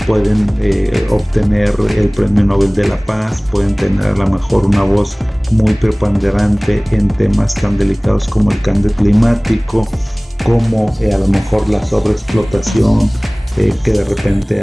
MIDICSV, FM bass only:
0, 0, Header, 1, 2, 480
1, 0, Start_track
1, 0, Tempo, 472441
1, 1450, Time_signature, 4, 2, 24, 8
1, 14661, End_track
2, 0, Start_track
2, 0, Title_t, "FM bass"
2, 0, Program_c, 0, 39
2, 0, Note_on_c, 0, 31, 89
2, 1190, Note_off_c, 0, 31, 0
2, 1210, Note_on_c, 0, 28, 91
2, 3110, Note_off_c, 0, 28, 0
2, 3370, Note_on_c, 0, 33, 87
2, 5270, Note_off_c, 0, 33, 0
2, 5290, Note_on_c, 0, 35, 88
2, 6950, Note_off_c, 0, 35, 0
2, 6970, Note_on_c, 0, 31, 91
2, 8870, Note_off_c, 0, 31, 0
2, 8890, Note_on_c, 0, 28, 90
2, 10790, Note_off_c, 0, 28, 0
2, 11050, Note_on_c, 0, 33, 90
2, 12950, Note_off_c, 0, 33, 0
2, 12970, Note_on_c, 0, 35, 86
2, 14630, Note_off_c, 0, 35, 0
2, 14661, End_track
0, 0, End_of_file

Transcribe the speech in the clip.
pueden eh, obtener el premio Nobel de la Paz, pueden tener a lo mejor una voz muy preponderante en temas tan delicados como el cambio climático, como eh, a lo mejor la sobreexplotación que de repente